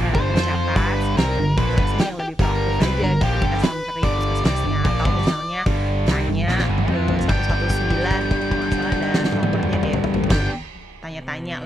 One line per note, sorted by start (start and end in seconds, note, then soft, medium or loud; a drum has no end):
0.00 0.13 A#1 loud
0.00 0.15 A#2 medium
0.00 0.15 F3 medium
0.00 0.15 A#3 medium
0.14 0.33 G1 loud
0.14 0.35 G2 medium
0.14 0.34 D3 medium
0.14 0.35 G3 medium
0.14 0.54 C5 medium
0.14 kick loud
0.34 0.73 F2 medium
0.34 0.75 F3 medium
0.34 0.76 C4 medium
0.34 0.76 F4 medium
0.34 snare loud
0.34 open hi-hat medium
0.55 0.76 C5 medium
0.76 1.14 G1 medium
0.76 1.16 G2 medium
0.76 1.16 D3 loud
0.76 1.16 G3 medium
0.76 1.17 B4 loud
0.76 kick medium
0.76 open hi-hat medium
1.16 1.36 C2 medium
1.16 1.37 C3 medium
1.16 1.37 G3 loud
1.16 1.37 C4 loud
1.16 1.58 A#4 medium
1.16 snare loud
1.16 open hi-hat medium
1.37 1.57 G1 medium
1.37 1.54 G2 medium
1.37 1.54 D3 medium
1.57 1.77 A#1 loud
1.57 1.77 A#2 medium
1.57 1.78 F3 loud
1.57 1.78 A#3 loud
1.57 2.00 B4 medium
1.57 kick loud
1.57 open hi-hat medium
1.69 snare soft
1.77 1.97 G1 loud
1.77 1.98 G2 medium
1.77 1.98 D3 medium
1.77 1.98 G3 loud
1.77 kick loud
1.98 2.05 G4 medium
1.98 snare loud
1.98 open hi-hat medium
2.20 2.25 G4 medium
2.39 2.77 G1 medium
2.39 2.80 G2 medium
2.39 2.80 D3 loud
2.39 2.80 G3 loud
2.39 2.79 A#4 loud
2.39 kick loud
2.39 open hi-hat medium
2.80 3.00 C2 loud
2.80 3.00 C3 medium
2.80 3.01 G3 medium
2.80 3.01 C4 loud
2.80 3.03 B4 medium
2.80 snare loud
2.80 open hi-hat medium
3.01 3.20 G1 medium
3.01 3.18 G2 medium
3.01 3.18 D3 medium
3.01 3.22 A#4 medium
3.21 3.40 A#1 loud
3.21 3.41 A#2 medium
3.21 3.42 F3 medium
3.21 3.42 A#3 medium
3.21 3.64 G4 medium
3.21 kick loud
3.21 open hi-hat medium
3.41 3.61 G1 loud
3.41 3.61 G2 medium
3.41 3.62 D3 loud
3.41 3.62 G3 loud
3.41 kick loud
3.54 snare soft
3.62 4.05 B4 loud
3.62 snare loud
3.62 open hi-hat medium
4.03 4.41 G1 loud
4.03 4.43 G2 medium
4.03 4.43 D3 loud
4.03 4.43 G3 loud
4.03 4.44 D5 loud
4.03 kick medium
4.03 open hi-hat medium
4.44 4.63 C2 loud
4.44 4.64 C3 loud
4.44 4.64 G3 loud
4.44 4.64 C4 loud
4.44 5.63 D5 loud
4.44 snare loud
4.44 open hi-hat medium
4.64 4.83 G1 medium
4.64 4.80 G2 medium
4.64 4.81 D3 medium
4.84 5.04 A#1 loud
4.84 5.04 A#2 medium
4.84 5.05 F3 medium
4.84 5.05 A#3 loud
4.84 kick loud
4.84 open hi-hat medium
4.97 snare soft
5.05 5.24 G1 loud
5.05 5.25 G2 loud
5.05 5.25 D3 medium
5.05 5.26 G3 loud
5.05 kick loud
5.18 snare soft
5.26 snare loud
5.26 open hi-hat medium
5.66 6.04 G1 medium
5.66 6.06 G2 medium
5.66 6.07 D3 medium
5.66 6.07 G3 loud
5.66 kick loud
5.66 open hi-hat medium
6.06 6.26 C2 loud
6.06 6.27 C3 loud
6.06 6.27 G3 loud
6.06 6.28 C4 loud
6.06 snare loud
6.06 open hi-hat medium
6.27 6.46 G1 medium
6.27 6.44 G2 medium
6.27 6.44 D3 medium
6.47 6.66 A#1 loud
6.47 6.68 A#2 medium
6.47 6.68 F3 medium
6.47 6.68 A#3 loud
6.47 snare medium
6.59 snare medium
6.68 6.87 G1 loud
6.68 6.88 G2 medium
6.68 6.88 D3 medium
6.68 6.89 G3 loud
6.78 high tom medium
6.88 7.26 F2 medium
6.88 7.28 F3 medium
6.88 7.29 C4 medium
6.88 7.29 F4 medium
6.88 mid tom medium
7.08 floor tom loud
7.19 floor tom medium
7.28 10.22 G1 medium
7.28 10.29 G2 medium
7.28 10.30 D3 medium
7.28 10.31 G3 loud
7.28 10.32 B3 medium
7.28 10.32 D4 loud
7.28 10.22 G5 medium
7.28 kick medium
7.28 crash medium
7.32 10.33 G4 loud
7.50 kick medium
7.50 crash soft
7.60 crash soft
7.70 kick medium
7.70 crash soft
7.80 crash soft
7.90 kick medium
7.90 crash soft
8.01 crash soft
8.11 kick medium
8.11 crash soft
8.21 crash soft
8.31 kick medium
8.31 crash soft
8.41 crash medium
8.51 kick medium
8.51 crash medium
8.61 crash medium
8.72 kick medium
8.72 crash medium
8.82 crash medium
8.92 kick medium
8.92 crash soft
9.02 crash medium
9.14 snare medium
9.24 snare medium
9.32 high tom medium
9.43 high tom medium
9.53 high tom loud
9.63 mid tom medium
9.73 mid tom medium
9.83 mid tom medium
9.93 mid tom loud
10.04 mid tom loud
10.14 floor tom loud
10.24 floor tom loud
10.29 10.48 G1 medium
10.29 10.48 G2 medium
10.29 10.49 D3 medium
10.29 10.49 G3 loud
10.29 10.50 B3 loud
10.29 10.50 D4 loud
10.29 10.50 G4 loud
10.29 10.48 G5 medium
10.29 kick loud
10.29 snare loud
10.29 crash loud